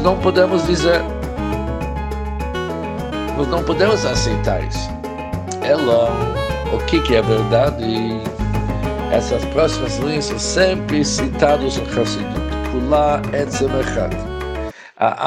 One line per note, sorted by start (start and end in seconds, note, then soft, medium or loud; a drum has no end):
0.00 0.15 F#1 medium
0.04 0.31 A3 medium
0.04 0.20 B3 medium
0.04 0.31 A4 medium
0.04 0.31 C#5 medium
0.04 cowbell medium
0.04 high conga medium
0.04 low timbale medium
0.04 low agogo loud
0.04 claves medium
0.04 maracas medium
0.19 0.61 F#2 medium
0.19 0.38 C#4 medium
0.19 cowbell medium
0.19 high conga soft
0.19 maracas soft
0.34 0.47 A3 medium
0.34 0.51 D#4 loud
0.34 0.48 A4 medium
0.34 0.48 C#5 medium
0.34 cowbell loud
0.34 high conga soft
0.34 low agogo medium
0.34 maracas medium
0.48 0.75 A3 medium
0.48 0.67 E4 loud
0.48 0.75 A4 medium
0.48 0.75 C#5 medium
0.48 high conga soft
0.48 low agogo loud
0.48 claves medium
0.48 maracas soft
0.63 1.32 C#2 medium
0.63 0.79 D#4 medium
0.63 cowbell medium
0.63 high conga medium
0.63 low timbale medium
0.63 maracas medium
0.79 1.03 G#3 medium
0.79 0.96 F#4 loud
0.79 1.04 G#4 medium
0.79 1.04 G#5 loud
0.79 cowbell medium
0.79 high conga soft
0.79 maracas soft
0.92 1.10 E4 medium
0.92 cowbell loud
0.92 high conga soft
0.92 low agogo loud
0.92 claves medium
0.92 maracas medium
1.08 1.25 G#3 medium
1.08 1.33 B3 medium
1.08 1.33 B4 medium
1.08 1.33 C#5 medium
1.08 high conga soft
1.08 maracas soft
1.22 1.39 B3 medium
1.22 cowbell medium
1.22 high conga loud
1.22 low timbale medium
1.22 low agogo medium
1.22 maracas medium
1.36 1.78 C#2 loud
1.36 1.61 G#3 medium
1.36 1.54 D#4 loud
1.36 1.61 G#4 medium
1.36 1.62 G#5 medium
1.36 cowbell medium
1.36 low agogo medium
1.36 maracas soft
1.51 1.82 E4 medium
1.51 cowbell loud
1.51 high conga soft
1.51 low conga medium
1.51 low agogo loud
1.51 claves medium
1.51 maracas medium
1.67 1.91 B3 medium
1.67 1.91 B4 medium
1.67 1.91 C#5 medium
1.67 high conga soft
1.67 low conga medium
1.67 maracas soft
1.81 2.49 C#2 medium
1.81 cowbell medium
1.81 high conga medium
1.81 low timbale medium
1.81 low agogo loud
1.81 claves medium
1.81 maracas medium
1.96 2.08 G#3 medium
1.96 2.08 G#4 medium
1.96 2.09 G#5 medium
1.96 high conga medium
1.96 low agogo medium
1.96 maracas soft
2.10 2.35 G#3 medium
2.10 2.35 G#4 medium
2.10 2.35 G#5 medium
2.10 cowbell loud
2.10 high conga soft
2.10 low agogo medium
2.10 maracas medium
2.25 high conga soft
2.25 low agogo medium
2.25 maracas soft
2.39 2.64 B3 medium
2.39 2.65 B4 medium
2.39 2.64 C#5 medium
2.39 cowbell medium
2.39 high conga medium
2.39 low timbale medium
2.39 low agogo loud
2.39 claves medium
2.39 maracas medium
2.54 2.95 E2 medium
2.54 2.71 F#4 loud
2.54 cowbell medium
2.54 high conga soft
2.54 maracas soft
2.69 2.81 B3 medium
2.69 2.85 E4 medium
2.69 2.81 B4 medium
2.69 2.81 C#5 medium
2.69 cowbell loud
2.69 high conga soft
2.69 low agogo medium
2.69 maracas medium
2.83 2.99 G#3 medium
2.83 3.08 B3 medium
2.83 3.08 B4 medium
2.83 3.08 C#5 medium
2.83 high conga soft
2.83 low agogo loud
2.83 claves medium
2.83 maracas soft
2.98 3.66 C#2 medium
2.98 3.11 B3 medium
2.98 cowbell medium
2.98 high conga medium
2.98 low timbale medium
2.98 maracas medium
3.12 3.37 G#3 medium
3.12 3.29 D#4 loud
3.12 3.37 G#4 medium
3.12 3.37 G#5 medium
3.12 cowbell medium
3.12 high conga soft
3.12 maracas soft
3.27 3.45 E4 medium
3.27 cowbell loud
3.27 high conga soft
3.27 low agogo loud
3.27 claves medium
3.27 maracas medium
3.42 3.66 B3 medium
3.42 3.59 F#4 medium
3.42 3.66 B4 medium
3.42 3.67 C#5 medium
3.42 high conga soft
3.42 maracas soft
3.57 3.75 A4 loud
3.57 cowbell medium
3.57 high conga loud
3.57 low timbale medium
3.57 low agogo medium
3.57 maracas medium
3.71 4.13 G#1 loud
3.71 3.96 G#3 medium
3.71 3.96 G#4 medium
3.71 3.88 A#4 loud
3.71 3.96 G#5 medium
3.71 cowbell medium
3.71 low agogo medium
3.71 maracas soft
3.86 4.45 B4 loud
3.86 cowbell loud
3.86 high conga soft
3.86 low conga medium
3.86 low agogo loud
3.86 claves medium
3.86 maracas medium
4.01 4.25 B3 medium
4.01 4.25 B4 medium
4.01 4.26 C#5 medium
4.01 high conga soft
4.01 maracas soft
4.15 4.83 G#1 medium
4.15 cowbell medium
4.15 high conga medium
4.15 low timbale medium
4.15 low agogo loud
4.15 claves medium
4.15 maracas medium
4.30 4.42 G#3 medium
4.30 4.42 G#4 medium
4.30 4.43 G#5 medium
4.30 high conga medium
4.30 low agogo medium
4.30 maracas soft
4.45 4.69 G#3 medium
4.45 4.69 G#4 medium
4.45 4.69 G#5 medium
4.45 cowbell loud
4.45 high conga soft
4.45 low agogo medium
4.45 maracas medium
4.60 high conga soft
4.60 low agogo medium
4.60 maracas soft
4.74 4.98 C4 medium
4.74 4.98 C5 medium
4.74 4.99 D#5 medium
4.74 cowbell medium
4.74 high conga medium
4.74 low timbale medium
4.74 low agogo loud
4.74 claves medium
4.74 maracas medium
4.89 5.30 D#2 loud
4.89 cowbell medium
4.89 high conga soft
4.89 maracas soft
5.04 5.16 C4 medium
5.04 5.16 C5 medium
5.04 5.16 D#5 medium
5.04 cowbell loud
5.04 high conga soft
5.04 low agogo medium
5.04 maracas medium
5.18 5.42 C4 medium
5.18 5.43 C5 medium
5.18 5.43 D#5 medium
5.18 high conga soft
5.18 low agogo loud
5.18 claves medium
5.18 maracas soft
5.32 6.00 F#2 medium
5.32 cowbell medium
5.32 high conga medium
5.32 low timbale medium
5.32 maracas medium
5.47 5.71 F#3 medium
5.47 5.71 F#4 medium
5.47 5.72 F#5 loud
5.47 cowbell medium
5.47 high conga soft
5.47 maracas soft
5.61 5.75 E4 medium
5.61 cowbell loud
5.61 high conga soft
5.61 low agogo loud
5.61 claves medium
5.61 maracas medium
5.77 6.01 A3 medium
5.77 5.93 F#4 loud
5.77 6.01 A4 medium
5.77 6.01 C#5 medium
5.77 high conga soft
5.77 maracas soft
5.91 6.08 E4 medium
5.91 cowbell medium
5.91 high conga loud
5.91 low timbale medium
5.91 low agogo medium
5.91 maracas medium
6.05 6.46 C#2 medium
6.05 6.30 F#3 medium
6.05 6.30 F#4 medium
6.05 6.23 G#4 loud
6.05 6.30 F#5 medium
6.05 cowbell medium
6.05 low agogo medium
6.05 maracas soft
6.20 6.37 A4 loud
6.20 cowbell loud
6.20 high conga soft
6.20 low conga medium
6.20 low agogo loud
6.20 claves medium
6.20 maracas medium
6.35 6.60 A3 medium
6.35 6.60 A4 medium
6.35 6.51 C#5 loud
6.35 6.60 C#5 medium
6.35 high conga soft
6.35 low conga medium
6.35 maracas soft
6.49 7.17 C#2 medium
6.49 6.65 C5 loud
6.49 cowbell medium
6.49 high conga medium
6.49 low timbale medium
6.49 low agogo loud
6.49 claves medium
6.49 maracas medium
6.65 6.77 G#3 medium
6.65 6.77 G#4 loud
6.65 6.81 A#4 loud
6.65 6.77 G#5 loud
6.65 high conga medium
6.65 low agogo medium
6.65 maracas soft
6.79 7.04 G#3 medium
6.79 7.04 G#4 medium
6.79 6.94 B4 loud
6.79 7.04 G#5 medium
6.79 cowbell loud
6.79 high conga soft
6.79 low agogo medium
6.79 maracas medium
6.93 7.11 A4 loud
6.93 high conga soft
6.93 low agogo medium
6.93 maracas soft
7.08 7.33 B3 medium
7.08 7.22 G#4 medium
7.08 7.33 B4 medium
7.08 7.33 C#5 medium
7.08 cowbell medium
7.08 high conga medium
7.08 low timbale medium
7.08 low agogo loud
7.08 claves medium
7.08 maracas medium
7.22 7.63 A#1 loud
7.22 7.64 G4 loud
7.22 cowbell medium
7.22 high conga soft
7.22 maracas soft
7.37 7.50 D4 medium
7.37 7.51 D5 medium
7.37 7.51 F5 medium
7.37 cowbell loud
7.37 high conga soft
7.37 low agogo medium
7.37 maracas medium
7.52 7.77 D4 medium
7.52 7.77 D5 medium
7.52 7.77 F5 medium
7.52 high conga soft
7.52 low agogo loud
7.52 claves medium
7.52 maracas soft
7.66 8.34 D#2 medium
7.66 cowbell medium
7.66 high conga medium
7.66 low timbale medium
7.66 maracas medium
7.81 8.06 F#3 loud
7.81 8.06 F#4 loud
7.81 8.06 F#5 loud
7.81 cowbell medium
7.81 high conga soft
7.81 maracas soft
7.95 cowbell loud
7.95 high conga soft
7.95 low agogo loud
7.95 claves medium
7.95 maracas medium
8.09 8.34 A3 medium
8.09 8.34 A4 medium
8.09 8.34 C#5 medium
8.09 high conga soft
8.09 maracas soft
8.25 cowbell medium
8.25 high bongo medium
8.25 high conga loud
8.25 low timbale medium
8.25 low agogo medium
8.25 maracas medium
8.39 8.80 G#1 loud
8.39 8.64 G#3 medium
8.39 8.64 G#4 medium
8.39 8.64 G#5 medium
8.39 cowbell medium
8.39 high bongo medium
8.39 low agogo medium
8.39 maracas soft
8.53 cowbell loud
8.53 low bongo loud
8.53 high conga soft
8.53 low conga medium
8.53 high timbale medium
8.53 low agogo loud
8.53 claves medium
8.53 maracas medium
8.68 8.93 C4 medium
8.68 8.93 C5 medium
8.68 8.93 D#5 medium
8.68 low bongo loud
8.68 high conga soft
8.68 low conga medium
8.68 high timbale medium
8.68 maracas soft
8.83 9.51 C#2 loud
8.83 9.03 G#3 loud
8.83 cowbell medium
8.83 low bongo loud
8.83 high conga medium
8.83 low timbale loud
8.83 low agogo loud
8.83 claves medium
8.83 maracas medium
8.97 9.10 G#3 loud
8.97 9.29 B3 loud
8.97 9.10 G#4 loud
8.97 9.10 G#5 medium
8.97 low bongo medium
8.97 low timbale medium
8.97 low agogo medium
8.97 maracas soft
9.13 9.37 G#3 medium
9.13 9.37 G#4 medium
9.13 9.37 G#5 medium
9.13 high bongo medium
9.13 high conga soft
9.13 maracas medium
9.28 9.61 C#4 loud
9.28 high conga soft
9.28 high timbale medium
9.28 maracas soft
9.42 9.66 B3 medium
9.42 9.67 B4 medium
9.42 9.67 C#5 medium
9.42 high bongo medium
9.42 high conga medium
9.42 high timbale medium
9.42 claves medium
9.42 maracas medium
9.57 9.98 G#1 medium
9.57 9.90 D#4 loud
9.57 high conga soft
9.57 maracas soft
9.71 9.83 B3 medium
9.71 9.84 B4 medium
9.71 9.84 C#5 medium
9.71 high bongo medium
9.71 high conga soft
9.71 high timbale medium
9.71 maracas medium
9.85 10.10 B3 medium
9.85 10.05 C#4 loud
9.85 10.10 B4 medium
9.85 10.10 C#5 medium
9.85 high conga soft
9.85 high timbale medium
9.85 claves medium
9.85 maracas soft
10.00 10.69 C#2 medium
10.00 10.18 B3 medium
10.00 high bongo medium
10.00 low bongo medium
10.00 high conga medium
10.00 low timbale medium
10.00 maracas medium
10.15 10.40 G#3 medium
10.15 11.04 G#3 medium
10.15 10.40 G#4 medium
10.15 10.40 G#5 medium
10.15 high conga medium
10.15 high timbale medium
10.15 maracas soft
10.30 high bongo medium
10.30 high conga soft
10.30 high timbale medium
10.30 claves medium
10.30 maracas medium
10.44 10.68 B3 medium
10.44 10.69 B4 medium
10.44 10.69 C#5 medium
10.44 high bongo soft
10.44 high conga soft
10.44 maracas soft
10.59 high bongo medium
10.59 high conga medium
10.59 high timbale medium
10.59 maracas medium
10.73 11.15 G#1 loud
10.73 10.98 G#3 medium
10.73 10.98 G#4 medium
10.73 10.98 G#5 medium
10.73 high bongo soft
10.73 high conga soft
10.73 maracas soft
10.88 high bongo medium
10.88 high conga soft
10.88 low conga medium
10.88 high timbale loud
10.88 claves medium
10.88 maracas medium
11.03 11.28 B3 medium
11.03 11.28 B4 medium
11.03 11.29 C#5 medium
11.03 high conga soft
11.03 high timbale medium
11.03 maracas soft
11.17 11.86 C#2 medium
11.17 11.25 G#3 medium
11.17 high bongo medium
11.17 low bongo medium
11.17 high conga medium
11.17 high timbale medium
11.17 claves medium
11.17 maracas medium
11.32 11.45 G#3 medium
11.32 11.47 B3 medium
11.32 11.45 G#4 medium
11.32 11.45 G#5 medium
11.32 high bongo soft
11.32 high conga medium
11.32 maracas soft
11.47 11.72 G#3 medium
11.47 11.63 B3 medium
11.47 11.72 G#4 medium
11.47 11.72 G#5 medium
11.47 high bongo medium
11.47 high conga soft
11.47 maracas medium
11.62 11.93 C#4 loud
11.62 high conga soft
11.62 high timbale medium
11.62 maracas soft
11.76 12.01 B3 medium
11.76 12.01 B4 medium
11.76 12.01 C#5 medium
11.76 high bongo medium
11.76 high conga medium
11.76 high timbale medium
11.76 claves medium
11.76 maracas medium
11.91 12.33 G#1 loud
11.91 12.23 D#4 loud
11.91 high conga soft
11.91 maracas soft
12.05 12.18 B3 medium
12.05 12.18 B4 medium
12.05 12.18 C#5 medium
12.05 high bongo medium
12.05 high conga soft
12.05 high timbale medium
12.05 maracas medium
12.20 12.45 B3 medium
12.20 12.37 B3 medium
12.20 12.45 B4 medium
12.20 12.45 C#5 medium
12.20 high conga soft
12.20 high timbale medium
12.20 claves medium
12.20 maracas soft
12.35 13.04 C#2 medium
12.35 12.50 D#4 loud
12.35 high bongo medium
12.35 low bongo medium
12.35 high conga medium
12.35 low timbale medium
12.35 maracas medium
12.49 12.74 G#3 medium
12.49 13.07 D#4 medium
12.49 12.74 G#4 medium
12.49 12.74 G#5 medium
12.49 high conga medium
12.49 high timbale medium
12.49 maracas soft
12.64 high bongo medium
12.64 high conga soft
12.64 high timbale medium
12.64 claves medium
12.64 maracas medium
12.79 13.04 B3 medium
12.79 13.04 B4 medium
12.79 13.04 C#5 medium
12.79 high bongo soft
12.79 high conga soft
12.79 maracas soft
12.94 high bongo medium
12.94 high conga medium
12.94 high timbale medium
12.94 maracas medium
13.08 13.49 G#1 medium
13.08 13.32 G#3 medium
13.08 13.33 G#4 medium
13.08 13.33 G#5 medium
13.08 high bongo soft
13.08 high conga soft
13.08 high timbale medium
13.08 maracas soft
13.18 high timbale medium
13.24 high bongo medium
13.24 high conga soft
13.24 low conga medium
13.24 high timbale medium
13.24 claves medium
13.24 maracas medium
13.37 13.62 B3 medium
13.37 13.62 B4 medium
13.37 13.62 C#5 medium
13.37 high bongo medium
13.37 high conga soft
13.37 low conga medium
13.37 low timbale medium
13.37 maracas soft
13.47 low timbale medium
13.51 14.20 F#1 medium
13.51 13.61 B3 medium
13.51 high bongo medium
13.51 high conga medium
13.51 claves medium
13.51 maracas medium
13.57 low timbale medium
13.67 13.80 F#3 medium
13.67 13.99 D#4 medium
13.67 13.80 F#4 medium
13.67 13.80 F#5 medium
13.67 low bongo medium
13.67 high conga medium
13.67 low timbale medium
13.67 maracas soft
13.77 low timbale medium
13.82 14.07 F#3 medium
13.82 14.07 F#4 medium
13.82 14.07 F#5 medium
13.82 high bongo medium
13.82 high conga soft
13.82 maracas medium
13.96 14.12 E4 medium
13.96 high conga soft
13.96 high timbale medium
13.96 maracas soft
14.11 14.37 A3 medium
14.11 14.28 E4 medium
14.11 14.36 A4 medium
14.11 14.37 C#5 medium
14.11 high bongo medium
14.11 high conga medium
14.11 high timbale medium
14.11 claves medium
14.11 maracas medium
14.25 14.67 C#2 medium
14.25 14.58 F#4 loud
14.25 high conga soft
14.25 maracas soft
14.40 14.53 A3 medium
14.40 14.54 A4 medium
14.40 14.54 C#5 medium
14.40 high bongo medium
14.40 high conga soft
14.40 high timbale medium
14.40 maracas medium
14.55 14.72 A3 medium
14.55 14.72 E4 medium
14.55 14.72 A4 medium
14.55 14.72 C#5 medium
14.55 high conga soft
14.55 high timbale medium
14.55 claves medium
14.55 maracas soft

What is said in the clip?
não podemos dizer. Nós não podemos aceitar isso. Hello, o que, que é verdade? Essas próximas linhas são sempre citadas no Hassidut. Kula etzem echad. A